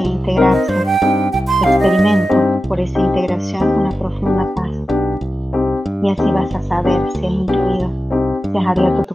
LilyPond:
<<
  \new Staff \with { instrumentName = "Flute" } { \time 4/4 \key c \minor \tempo 4 = 186 r4. ees''8 c''8 g''4. | g''8 c'''8 f''8 ees''2 r8 | r1 | r1 |
r1 | r1 | r1 | }
  \new Staff \with { instrumentName = "Upright piano" } { \time 4/4 \key c \minor r4 <c' ees' bes'>8 r4. <c' ees' g'>8 r8 | r4 <c' ees' g'>8 r4. <c' ees' g'>8 r8 | r4 <c' ees' g'>8 r4. <c' ees' g'>8 r8 | r4 <b d' g'>8 r4. <b d' g'>8 r8 |
r4 <c' ees' g'>8 r4. <c' ees' g'>8 r8 | r4 <b d' g'>8 r4. <b d' g'>8 r8 | r4 <c' ees' g'>8 r4. <c' ees' g'>8 r8 | }
  \new Staff \with { instrumentName = "Fingered electric bass" } { \clef bass \time 4/4 \key c \minor c,2 g,4 g,4 | c,2 g,4 g,4 | c,2 g,4 ees,4 | g,,2 d,4 b,,4 |
c,2 g,4 ees,4 | g,,2 d,4 b,,4 | c,2 g,4 ees,4 | }
>>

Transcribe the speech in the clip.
integrarse, experimento por esa integración una profunda paz. Y así vas a saber si has incluido, si has abierto tu